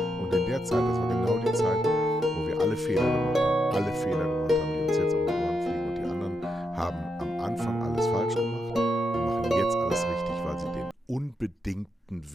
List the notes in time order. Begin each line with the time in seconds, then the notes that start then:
Already playing: A#2 F3 C4 A#4
0.32 A#4
0.71 A#2 F#4
1.10 A#3
1.27 A#4
1.46 A4
1.53 A#4
1.59 A4
1.84 D#3 A4
2.22 A#4
2.60 A#4
2.96 B2 D#3 D#4 F#4 B4
3.35 C#5
3.74 B4
4.12 D#3 D#4
4.49 A#4
4.88 G#4
5.27 F2 F4
5.66 C4
6.05 C4
6.42 F2
6.82 C4
7.21 F4
7.59 A#2
7.98 A4
8.36 A#4
8.75 A#3 C#5
9.14 F4
9.44 C5
9.51 C#5
9.90 F2 C5
10.29 C4
10.66 C4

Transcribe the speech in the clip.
Und in der Zeit, das war genau die Zeit, wo wir alle Fehler gemacht haben, alle Fehler gemacht haben, die uns jetzt um die Ohren fliegen und die anderen haben am Anfang alles falsch gemacht und machen jetzt alles richtig, weil sie den unbedingten